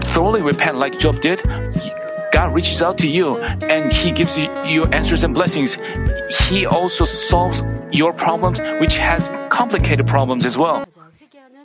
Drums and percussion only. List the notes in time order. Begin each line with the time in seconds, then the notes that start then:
0.20 closed hi-hat, shaker
0.51 snare, closed hi-hat
0.82 shaker
1.12 closed hi-hat
1.43 kick, shaker
1.74 snare, closed hi-hat
2.05 shaker
2.36 kick, closed hi-hat
2.67 shaker
2.99 snare, closed hi-hat
3.30 shaker
3.61 closed hi-hat
3.91 kick, closed hi-hat, shaker
4.22 snare, closed hi-hat
4.52 shaker
4.84 kick, closed hi-hat
5.15 shaker
5.46 snare, closed hi-hat
5.78 shaker
6.06 kick, closed hi-hat
6.39 kick, closed hi-hat, shaker
6.69 snare, closed hi-hat
7.00 kick, shaker
7.32 kick, closed hi-hat
7.63 shaker
7.94 snare, closed hi-hat
8.26 shaker
8.56 closed hi-hat
8.87 kick, closed hi-hat, shaker
9.17 snare, closed hi-hat
9.48 shaker
9.79 kick, closed hi-hat
10.10 closed hi-hat, shaker
10.41 snare, closed hi-hat
10.72 shaker